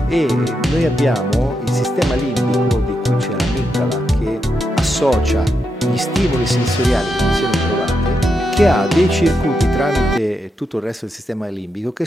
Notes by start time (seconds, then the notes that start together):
Already playing: B1 D3 A3 B3 D4 F#4
0.12 F#4
0.29 B2 A4, closed hi-hat
0.47 F#4, closed hi-hat
0.64 B1 D4, kick, snare, closed hi-hat
0.81 F#4, closed hi-hat
0.98 B2 A4, closed hi-hat
1.16 F#4, closed hi-hat
1.33 B1 G3 D4 G4, kick, closed hi-hat
1.50 G4
1.67 B2 B4, closed hi-hat
1.85 G4, closed hi-hat
2.02 B1 D4, kick, snare, closed hi-hat
2.19 G4, closed hi-hat
2.36 B2 B4, closed hi-hat
2.54 G4, closed hi-hat
2.71 B1 D4, kick, closed hi-hat
2.88 G4
3.05 B2 B4, closed hi-hat
3.23 G4, closed hi-hat
3.40 B1 D4, kick, snare, closed hi-hat
3.57 G4, closed hi-hat
3.74 B2 B4, closed hi-hat
3.92 G4, closed hi-hat
4.09 D2 F#3 A3 D4 E4, kick, closed hi-hat
4.27 E4
4.43 D1 F#4, closed hi-hat
4.61 E4, closed hi-hat
4.78 D2 D4, kick, snare, closed hi-hat
4.95 E4, snare, closed hi-hat
5.12 D1 F#4, closed hi-hat
5.30 E4, closed hi-hat
5.47 B1 D#3 B3 D#4 F#4, kick, closed hi-hat, reverse cymbal
5.64 F#4
5.81 B2 B4, closed hi-hat
5.99 F#4, closed hi-hat
6.16 B1 D#4, kick, snare, closed hi-hat, high tom
6.33 F#4, closed hi-hat, high tom
6.50 B2 B4, closed hi-hat, mid tom
6.67 F#4, closed hi-hat, mid tom
6.85 E2 E3 G3 B3 E4 G4, kick, closed hi-hat, crash, impact
7.02 G4
7.19 E1 G3 B3 E4 B4, closed hi-hat
7.37 G4
7.54 E2 E4, snare, closed hi-hat
7.71 G3 B3 E4 G4
7.88 E1 B4, closed hi-hat
8.06 G4
8.23 E2 G3 B3 E4 F#4, kick, closed hi-hat
8.40 G4
8.57 E1 G3 B3 F#4 B4, closed hi-hat
8.75 G4
8.91 E2 E4, snare, closed hi-hat
9.09 G3 B3 E4 G4
9.26 E1 G4 B4, open hi-hat
9.43 G3 B3 G4 F#5
9.61 E2 A3 E4, kick, closed hi-hat
9.78 G4
9.95 E1 G3 B3 E4 B4, closed hi-hat
10.12 G4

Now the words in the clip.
E noi abbiamo il sistema limbico di cui c'è l'amigdala che associa gli stimoli sensoriali, le emozioni provate che ha dei circuiti tramite tutto il resto del sistema limbico che